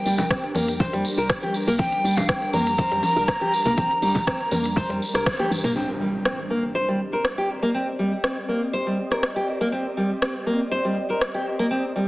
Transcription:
Already playing: ambient pad G3 D4 G4 A#4, flute G5
0.06 fm bass G1, nylon-string guitar G3, tambourine
0.18 tambourine, high conga, low conga
0.30 nylon-string guitar C4, kick, cross-stick, closed hi-hat
0.44 closed hi-hat
0.55 fm bass F2, nylon-string guitar A#3, tambourine, high conga
0.68 closed hi-hat, tambourine
0.80 nylon-string guitar C5, kick, closed hi-hat, high conga, low conga
0.93 fm bass F2, nylon-string guitar G3, closed hi-hat
1.05 tambourine
1.17 fm bass C2, nylon-string guitar A#4, tambourine
1.30 kick, cross-stick, closed hi-hat, tambourine
1.43 nylon-string guitar G4, high conga
1.54 tambourine
1.67 fm bass C2, nylon-string guitar A#3, tambourine
1.79 fm bass C2, nylon-string guitar C4, flute G5, kick, closed hi-hat, tambourine, high conga
1.92 closed hi-hat
2.04 fm bass G1, nylon-string guitar G3, tambourine
2.17 flute F5, tambourine, high conga, low conga
2.28 nylon-string guitar C4, flute G5, kick, cross-stick, closed hi-hat
2.42 closed hi-hat
2.53 fm bass F2, nylon-string guitar A#3, flute A#5, tambourine, high conga
2.67 closed hi-hat, tambourine
2.78 nylon-string guitar C5, kick, closed hi-hat, tambourine, high conga
2.92 fm bass F2, nylon-string guitar G3, closed hi-hat
3.03 tambourine, high conga
3.16 fm bass C2, nylon-string guitar A#4, tambourine
3.28 kick, cross-stick, closed hi-hat
3.41 nylon-string guitar G4, high conga
3.53 tambourine
3.65 fm bass C2, nylon-string guitar A#3, tambourine, low conga
3.77 fm bass C2, nylon-string guitar C4, kick, closed hi-hat, tambourine, high conga
3.91 closed hi-hat
4.02 fm bass G1, nylon-string guitar G3, tambourine
4.15 kick, closed hi-hat, tambourine, high conga, low conga
4.27 nylon-string guitar C4, kick, cross-stick, closed hi-hat, tambourine
4.41 closed hi-hat
4.51 fm bass F2, nylon-string guitar A#3, tambourine, high conga
4.64 closed hi-hat, tambourine
4.76 nylon-string guitar C5, kick, closed hi-hat, high conga, low conga
4.89 fm bass F2, nylon-string guitar G3, closed hi-hat
5.02 tambourine
5.14 fm bass C2, nylon-string guitar A#4, cross-stick, closed hi-hat, tambourine
5.26 kick, cross-stick, closed hi-hat, tambourine
5.39 nylon-string guitar G4, closed hi-hat, high tom, high conga
5.50 fm bass G1, mid tom, tambourine
5.64 fm bass G1, nylon-string guitar A#3, closed hi-hat, mid tom, tambourine
5.76 nylon-string guitar C4, ambient pad C4 G4 D5 D#5, impact
6.00 nylon-string guitar G3
6.25 nylon-string guitar C4, cross-stick
6.50 nylon-string guitar A#3
6.75 nylon-string guitar C5
6.88 nylon-string guitar G3
7.13 nylon-string guitar A#4
7.25 cross-stick
7.38 nylon-string guitar G4
7.62 nylon-string guitar A#3
7.74 nylon-string guitar C4
7.99 nylon-string guitar G3
8.24 nylon-string guitar C4, cross-stick
8.48 nylon-string guitar A#3
8.73 nylon-string guitar C5
8.86 nylon-string guitar G3
9.11 nylon-string guitar A#4, cross-stick
9.23 cross-stick
9.36 nylon-string guitar G4
9.61 nylon-string guitar A#3
9.72 nylon-string guitar C4
9.97 nylon-string guitar G3
10.22 nylon-string guitar C4, cross-stick
10.46 nylon-string guitar A#3
10.71 nylon-string guitar C5
10.85 nylon-string guitar G3
11.10 nylon-string guitar A#4
11.21 cross-stick
11.34 nylon-string guitar G4
11.59 nylon-string guitar A#3
11.71 nylon-string guitar C4
11.96 nylon-string guitar G3

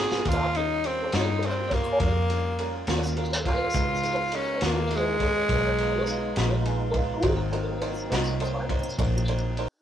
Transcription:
Already playing: fingered electric bass G#2, upright piano C4 D#4 F#4 A#4, tonewheel organ C4 D#4 F#4 A#4
0.00 tenor saxophone G#4
0.11 snare
0.25 fingered electric bass D#2, tonewheel organ G3 A#3 C#4 F4, upright piano C#4 F4 G4 A#4, tenor saxophone F4, kick, ride
0.55 upright piano C#4 F4 G4 A#4, tenor saxophone D#4, ride
0.84 tenor saxophone C4, upright piano C#4 F4 G4 A#4, ride
1.12 fingered electric bass G2, upright piano C#4 F4 G4 A#4, tenor saxophone D#4, snare, ride
1.43 tenor saxophone C4, upright piano C#4 F4 G4 A#4, ride
1.71 tenor saxophone A#3, upright piano C#4 F4 G4 A#4, kick, snare, ride
2.00 fingered electric bass F2, upright piano C#4 F4 G4 A#4, kick, ride
2.30 upright piano C#4 F4 G4 A#4, ride
2.59 upright piano C#4 F4 G4 A#4, ride
2.87 fingered electric bass D#2, upright piano C#4 F4 G4 A#4, snare, ride
3.17 upright piano C#4 F4 G4 A#4, ride
3.45 upright piano C#4 F4 G4 A#4, tenor saxophone F4, kick, snare, ride
3.74 fingered electric bass C#2, tonewheel organ G#3 B3 D#4 F4, upright piano D#4 F4 G#4 B4, kick, ride
4.03 upright piano D#4 F4 G#4 B4, ride
4.32 tenor saxophone C#4, upright piano D#4 F4 G#4 A#4, ride
4.61 fingered electric bass D#2, upright piano D#4 F4 G#4 B4, snare, ride
4.66 tenor saxophone A#3
4.90 upright piano D#4 F4 G#4 B4, ride
4.96 tenor saxophone G#3
5.20 upright piano D#4 F4 G#4 B4, kick, snare, ride
5.49 fingered electric bass B1, upright piano D#4 F4 G#4 B4, kick, ride
5.78 upright piano D#4 F4 G#4 B4, ride
6.07 upright piano D#4 F4 G#4 B4, ride
6.36 fingered electric bass A#1, upright piano D#4 F4 G#4 B4, snare, ride
6.65 upright piano D#4 F4 G#4 B4 G#5, ride
6.94 upright piano D#4 F4 G#4 B4 F5, kick, ride
7.22 fingered electric bass G#1, tonewheel organ F#3 A#3 C4 D#4, upright piano D#4 F#4 A#4 C5, kick, ride
7.52 upright piano D#4 F#4 A#4 C5, ride
7.81 upright piano D#4 F#4 A#4 C5, ride
8.11 fingered electric bass C2, upright piano D#4 F#4 A#4 D#5, snare, ride
8.40 upright piano D#4 F#4 A#4 C5, ride
8.69 upright piano D#4 F#4 A#4 C5, kick, ride
8.99 fingered electric bass A#1, upright piano D#4 F#4 A#4 C5, kick, ride
9.28 upright piano D#4 F#4 A#4 C5, ride
9.57 upright piano D#4 F#4 A#4 C5, ride

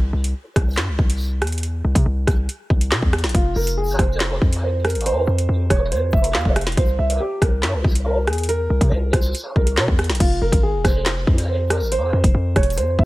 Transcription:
Already playing: 808-style bass C2
0.13 808-style bass C2
0.24 closed hi-hat
0.56 808-style bass C2, kick, cross-stick, closed hi-hat
0.77 808-style bass G2, snare, clap, closed hi-hat
0.88 808-style bass C2
0.99 808-style bass C2, kick
1.10 closed hi-hat
1.42 808-style bass E2, cross-stick, closed hi-hat
1.47 closed hi-hat
1.52 closed hi-hat
1.58 closed hi-hat
1.63 closed hi-hat
1.85 808-style bass C2
1.95 808-style bass C3, kick, closed hi-hat
2.06 808-style bass C2
2.27 808-style bass C2, kick, cross-stick, closed hi-hat
2.49 closed hi-hat
2.70 808-style bass C2, kick
2.81 closed hi-hat
2.92 808-style bass C3, snare, clap
3.02 808-style bass E2, kick
3.13 cross-stick, closed hi-hat
3.18 closed hi-hat
3.24 808-style bass A#1, snare, closed hi-hat
3.29 closed hi-hat
3.35 808-style bass F1, grand piano F4, kick, closed hi-hat
3.56 808-style bass F1, grand piano A#4
3.67 closed hi-hat
3.77 grand piano G#4
3.88 808-style bass G1
3.99 808-style bass F1, grand piano C5, kick, cross-stick, closed hi-hat
4.20 snare, clap, closed hi-hat
4.42 808-style bass F2, kick
4.53 closed hi-hat
4.63 grand piano C5
4.85 grand piano A#4, cross-stick, closed hi-hat
4.90 closed hi-hat
4.95 808-style bass G#1, closed hi-hat
5.01 closed hi-hat
5.06 grand piano C5, closed hi-hat
5.11 808-style bass F2
5.27 808-style bass F2
5.38 closed hi-hat
5.49 808-style bass F2
5.70 808-style bass E1, grand piano C#5, kick, cross-stick, closed hi-hat
5.92 808-style bass F2, grand piano C5, closed hi-hat
6.13 808-style bass F1, grand piano E5, kick
6.24 closed hi-hat
6.34 808-style bass F2, grand piano F5, snare, clap
6.45 808-style bass F1, kick
6.56 cross-stick, closed hi-hat
6.61 closed hi-hat
6.67 808-style bass E1, snare, closed hi-hat
6.72 closed hi-hat
6.77 808-style bass C2, grand piano C5, kick, closed hi-hat
6.99 808-style bass C2, grand piano E5
7.10 closed hi-hat
7.20 grand piano G4
7.42 808-style bass C2, grand piano A#4, kick, cross-stick, closed hi-hat
7.63 808-style bass G2, snare, clap, closed hi-hat
7.74 808-style bass C2
7.84 808-style bass C2, kick
7.95 closed hi-hat
8.06 grand piano A#4
8.27 808-style bass E2, grand piano G#4, cross-stick, closed hi-hat
8.33 closed hi-hat
8.38 closed hi-hat
8.43 closed hi-hat
8.49 grand piano A#4, closed hi-hat
8.70 808-style bass C2
8.81 808-style bass C3, kick, closed hi-hat
8.92 808-style bass C2
9.13 808-style bass C2, grand piano C5, kick, cross-stick, closed hi-hat
9.35 closed hi-hat
9.56 808-style bass C2, grand piano A#4, kick
9.67 closed hi-hat
9.77 808-style bass C3, snare, clap
9.88 808-style bass E2, kick
9.99 cross-stick, closed hi-hat
10.04 closed hi-hat
10.10 808-style bass A#1, snare, closed hi-hat
10.15 closed hi-hat
10.20 808-style bass F1, grand piano F4, kick, closed hi-hat, crash
10.42 808-style bass F1, grand piano A#4
10.52 808-style bass G#1, kick, closed hi-hat
10.63 grand piano G#4
10.74 808-style bass E1
10.85 808-style bass F1, grand piano C5, kick, cross-stick, closed hi-hat
11.06 snare, clap, closed hi-hat
11.27 808-style bass F2, kick
11.38 closed hi-hat
11.49 grand piano C5
11.70 grand piano A#4, cross-stick, closed hi-hat
11.81 808-style bass G#1
11.92 grand piano C5, closed hi-hat
11.97 808-style bass F2
12.13 808-style bass F2
12.24 808-style bass F1, kick, closed hi-hat
12.35 808-style bass F2
12.56 808-style bass E1, grand piano C#5, kick, cross-stick, closed hi-hat
12.63 closed hi-hat
12.70 closed hi-hat
12.77 808-style bass F2, grand piano C5, closed hi-hat
12.99 808-style bass F1, grand piano E5, kick

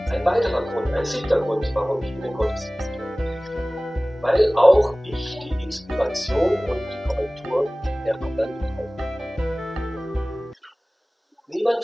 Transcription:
Already playing: clarinet D5, quena F5
0.06 nylon-string guitar G2, charango G4 B4 D5 F5 G5, bombo low
0.28 clarinet B4, quena D5
0.45 nylon-string guitar G3 B3 F4, charango G4 D5 F5 G5, bombo low
0.65 charango G4 D5 G5, clarinet A4
0.69 quena B4
0.85 nylon-string guitar D3, charango G4 D5 F5 G5, clarinet G4, quena B4, bombo low
1.24 nylon-string guitar G3 B3 F4, charango G4 D5 F5 G5, bombo rim, bombo low
1.42 charango G4 D5 G5
1.61 nylon-string guitar C3, charango E4 G4 C5 E5 G5, bombo low
2.01 nylon-string guitar G3 C4 E4, charango E4 C5 E5 G5, bombo low
2.21 charango E4 C5 G5
2.40 nylon-string guitar G2, charango E4 C5 E5 G5, clarinet E5, bombo low
2.44 quena G5
2.61 clarinet D5, quena E5
2.78 nylon-string guitar G3 C4 E4, charango E4 C5 E5 G5, clarinet C5, quena D5, bombo rim, bombo low
2.98 charango E4 C5 G5, clarinet A4, quena B4
3.17 nylon-string guitar E3, charango E4 G4 B4 E5 G5, clarinet B4, quena B4, bombo low
3.55 nylon-string guitar B3 E4 G4, charango E4 B4 E5 G5, bombo low
3.77 charango E4 B4 G5
3.95 nylon-string guitar B2, charango E4 B4 E5 G5, bombo low
4.34 nylon-string guitar B3 E4 G4, charango E4 B4 E5 G5, bombo rim, bombo low
4.54 charango E4 B4 G5
4.73 nylon-string guitar B2, charango B4 D#5 F#5, bombo low
5.12 nylon-string guitar B3 D#4 F#4, charango B4 D#5 F#5, bombo low
5.32 charango D#5 F#5
5.50 nylon-string guitar F#2, charango B4 D#5 F#5, bombo low
5.89 nylon-string guitar B3 D#4 F#4, charango B4 D#5 F#5, clarinet D#5, quena D#5, bombo rim, bombo low
6.09 clarinet D5, quena D5, charango D#5 F#5
6.28 nylon-string guitar G2, charango G4 B4 D5 G5, clarinet E5, quena F5, bombo low
6.67 nylon-string guitar B3 F4 G4, charango G4 D5 F5 G5, clarinet D5, quena F5, bombo low
6.88 charango G4 D5 G5
7.05 nylon-string guitar D3, charango G4 D5 F5 G5, bombo low
7.44 nylon-string guitar B3 F4 G4, charango G4 D5 F5 G5, bombo rim
7.66 charango G4 D5 G5
7.82 nylon-string guitar C3, charango E4 G4 C5 E5 G5, bombo low
8.21 nylon-string guitar C4 E4 G4, charango E4 C5 E5 G5, bombo low
8.43 charango E4 C5 G5
8.60 nylon-string guitar G2, charango E4 C5 E5 G5, bombo low
8.98 nylon-string guitar C4 E4 G4, charango E4 C5 E5 G5, clarinet E5, quena G5, bombo rim, bombo low
9.18 charango E4 C5 G5, clarinet D5, quena E5
9.37 nylon-string guitar E3, charango E4 G4 B4 E5 G5, clarinet B4, quena B4, bombo low
9.57 quena A4, clarinet A4
9.75 nylon-string guitar B3 E4 G4, charango E4 B4 E5 G5, bombo rim, bombo low
9.96 charango E4 B4 G5, clarinet G4, quena G4
10.14 nylon-string guitar B2, charango E4 B4 E5 G5, bombo low

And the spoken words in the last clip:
Ein weiterer Grund, ein siebter Grund, warum ich in den Gottesdienst gehe. Weil auch ich die Inspiration und die Korrektur der anderen brauche. Niemand